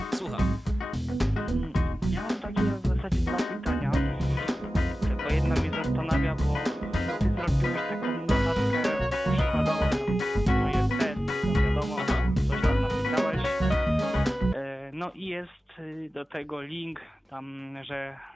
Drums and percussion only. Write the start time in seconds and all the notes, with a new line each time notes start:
0.12 snare, clap, closed hi-hat
0.39 kick, open hi-hat
0.67 kick, closed hi-hat
0.93 open hi-hat
1.21 snare, clap, closed hi-hat
1.48 closed hi-hat
1.76 kick, closed hi-hat
2.02 open hi-hat
2.29 snare, clap, closed hi-hat
2.57 open hi-hat
2.85 kick, closed hi-hat
3.12 kick, open hi-hat
3.39 snare, clap, closed hi-hat
3.66 closed hi-hat
3.93 kick, closed hi-hat
4.21 open hi-hat
4.48 snare, clap, closed hi-hat
4.75 kick, open hi-hat
5.02 kick, closed hi-hat
5.29 open hi-hat
5.56 snare, clap, closed hi-hat
5.84 closed hi-hat
6.11 kick, closed hi-hat
6.38 open hi-hat
6.65 snare, clap, closed hi-hat
6.93 open hi-hat
7.21 kick, closed hi-hat
7.47 kick, open hi-hat
8.29 kick, closed hi-hat, crash
8.56 open hi-hat
8.84 snare, clap, closed hi-hat
9.11 open hi-hat
9.38 kick, closed hi-hat
9.66 open hi-hat
9.92 snare, clap, closed hi-hat
10.19 open hi-hat
10.46 kick, closed hi-hat
10.73 open hi-hat
11.00 snare, clap, closed hi-hat
11.28 open hi-hat
11.55 kick, closed hi-hat
11.82 open hi-hat
12.08 snare, clap, closed hi-hat
12.36 kick, open hi-hat
12.64 kick, closed hi-hat
12.90 open hi-hat
13.17 snare, clap, closed hi-hat
13.45 open hi-hat
13.72 kick, closed hi-hat
13.99 open hi-hat
14.26 snare, clap, closed hi-hat